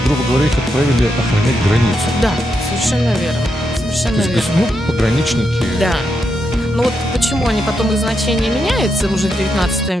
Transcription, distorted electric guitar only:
\new Staff \with { instrumentName = "Distorted electric guitar" } { \clef bass \time 4/4 \key ees \minor \tempo 4 = 97 <b, fis b>8. <fes, ces fes>8. <bes, f bes>8 <aes, ees>16 <ees, bes,>16 <aes, ees aes>8 <fes, ces fes>8 <ees, bes, ees>8 | <ees, bes, ees>8 <ees, bes,>8 <ees, bes,>8 <ees, bes, ees>8 <ees, bes,>8 <ees, bes,>8 <ees, bes, ees>8 <ees, bes,>8 | <ees, bes, ees>8 <ees, bes,>8 <ees, bes,>8 <ees, bes, ees>8 <ees, bes,>8 <ees, bes,>8 <ees, bes, ees>8 <ees, bes,>8 | <des aes des'>8 <des aes>8 <des aes>8 <des aes des'>8 <des aes>8 <des aes>8 <des aes des'>8 <des aes>8 | }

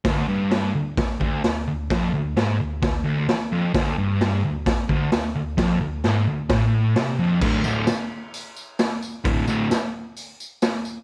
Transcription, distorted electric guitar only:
\new Staff \with { instrumentName = "Distorted electric guitar" } { \clef bass \time 4/4 \key c \lydian \tempo 4 = 130 d,8 g,4 d,8 r8 d,8 d,8 d,8 | f,8 d,8 gis,8 d,8 d,8 d,8 r8 f,8 | d,8 g,4 d,8 r8 d,8 d,8 d,8 | f,8 d,8 gis,8 d,8 a,4 c8 f,8 |
<d, a, d>8 <d, a, d>8 r2. | <d, a, d>8 <d, a, d>8 r2. | }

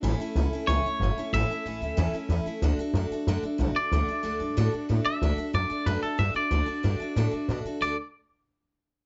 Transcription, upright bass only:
\new Staff \with { instrumentName = "Upright bass" } { \clef bass \time 4/4 \key d \major \tempo 4 = 185 a,,8 r8 cis,8 r8 cis,8 r8 g,,8 r8 | a,,8 r8 a,,8 d,8 e,8 r8 e,8 r8 | d,8 r8 fis,8 r8 fis,8 r8 b,,8 r8 | d,8 r8 d,8 g,8 a,8 r8 a,8 r8 |
d,8 r8 fis,8 r8 fis,8 r8 g,8 r8 | d,8 r8 g,8 r8 a,8 r8 b,8 r8 | d,8 r2. r8 | }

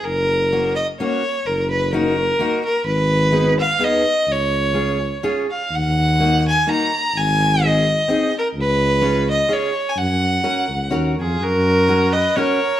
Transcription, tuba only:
\new Staff \with { instrumentName = "Tuba" } { \clef bass \time 3/4 \key fis \major \tempo 4 = 126 fis,,2. | fis,,2. | gis,,2. | cis,2. |
dis,2. | gis,,2. | cis,2. | fis,4. cis,8 dis,8 eis,8 |
fis,2. | }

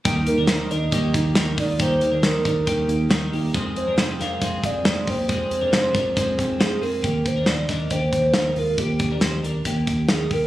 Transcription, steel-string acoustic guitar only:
\new Staff \with { instrumentName = "Steel-string acoustic guitar" } { \clef bass \time 4/4 \key ees \major \tempo 4 = 138 <ees g bes ees'>8 <g bes ees'>8 <ees g bes ees'>8 <g bes ees'>8 <ees g bes ees'>8 <g bes ees'>8 <ees g bes ees'>8 <g bes ees'>8 | <ees g bes ees'>8 <g bes ees'>8 <ees g bes ees'>8 <g bes ees'>8 <ees g bes ees'>8 <g bes ees'>8 <ees g bes ees'>8 <g bes ees'>8 | <f, c f aes c'>8 <f aes c'>8 <f, c f aes c'>8 <f aes c'>8 <c f aes c'>8 <f aes c'>8 <f, c f aes c'>8 <f aes c'>8 | <f, c f aes c'>8 <f aes c'>8 <f, c f aes c'>8 <f aes c'>8 <c f aes c'>8 <f aes c'>8 <f, c f aes c'>8 <f aes c'>8 |
r1 | r1 | }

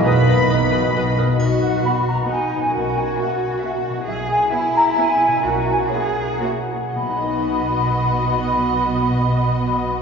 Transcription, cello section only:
\new Staff \with { instrumentName = "Cello section" } { \time 3/4 \key b \major \tempo 4 = 132 b,4 b,4 b,4 | fis'2 dis'4 | fis'2. | gis'4 e'2 |
fis'4 gis'4 fis'8 r8 | b,2.~ | b,2. | }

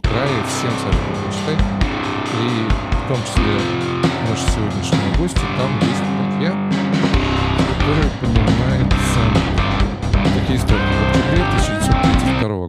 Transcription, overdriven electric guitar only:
\new Staff \with { instrumentName = "Overdriven electric guitar" } { \clef bass \time 4/4 \key f \lydian \tempo 4 = 135 <c, g, c>1 | <c, g, c>2.~ <c, g, c>8 <f, c f>8~ | <f, c f>2.~ <f, c f>8 r8 | <g, d g>1 |
<c, g, c>4~ <c, g, c>16 <c, g,>16 <g, d g>8 <c, g,>16 r16 <c, g,>16 <c, g,>16 <c, g,>8 <c, g,>16 <c, g,>16 | <c, g, c>4~ <c, g, c>16 <c, g,>16 <g, d g>8 <c, g,>16 r16 <c, g,>16 <c, g,>16 <c, g,>8 <c, g,>16 <c, g,>16 | <c, g, c>4~ <c, g, c>16 <c, g,>16 <g, d g>8 <c, g,>16 r16 <c, g,>16 <c, g,>16 <ees, bes,>16 <bes, f>16 <c g c'>8 | }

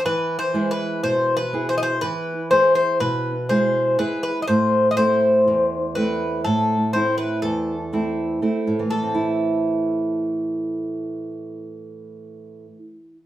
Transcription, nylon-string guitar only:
\new Staff \with { instrumentName = "Nylon-string guitar" } { \time 9/8 \tempo 4. = 41 e8 <gis e' gis'>8 b,8 <b e' gis'>8 e8 <b e' gis'>8 b,8 <gis e' gis'>8 <b e' gis'>8 | a,8 <a c' e'>8 e,8 <a c' e'>8 a,8 <a c' e'>8 e,8 <a c' e'>8 <a c' e'>8 | <a, e a c' e'>1~ <a, e a c' e'>8 | }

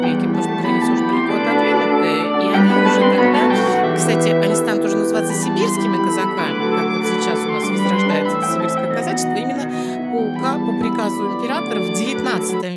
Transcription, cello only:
\new Staff \with { instrumentName = "Cello" } { \clef bass \time 2/4 \key e \minor \tempo 4 = 95 g8 a8 b16 a16 b16 c'16 | d'4. r8 | g16 b16 a16 c'16 b16 a16 g16 fis16 | e4. r8 |
g2 | fis2 | g4 e4~ | e4 dis8 fis8 |
g2 | fis2 | }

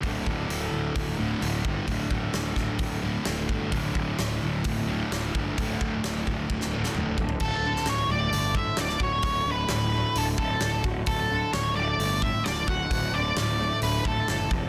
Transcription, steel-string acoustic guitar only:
\new Staff \with { instrumentName = "Steel-string acoustic guitar" } { \clef bass \time 4/4 \key d \major \tempo 4 = 131 <d, a, d>8 <d, a,>8 <d, a,>8 <d, a,>8 <d, a,>8 <d, a,>8 <d, a,>8 <d, a,>8 | <d, a,>8 <d, a,>8 <d, a,>8 <d, a,>8 <d, a,>8 <d, a,>8 <d, a,>8 <d, a,>8 | <d, a,>8 <d, a,>8 <d, a,>8 <d, a,>8 <d, a,>8 <d, a,>8 <d, a,>8 <d, a,>8 | <d, a,>8 <d, a,>8 <d, a,>8 <d, a,>8 <d, a,>8 <d, a,>8 <d, a,>8 <d, a, d>8 |
d,8 d8 a,8 a8 d8 a,8 d8 fis'8 | d,8 d8 a,8 a8 d8 a,8 d8 fis'8 | d,8 d8 a,8 a8 d8 a,8 d8 fis'8 | d,8 d8 a,8 a8 d8 a,8 d8 f,8 | }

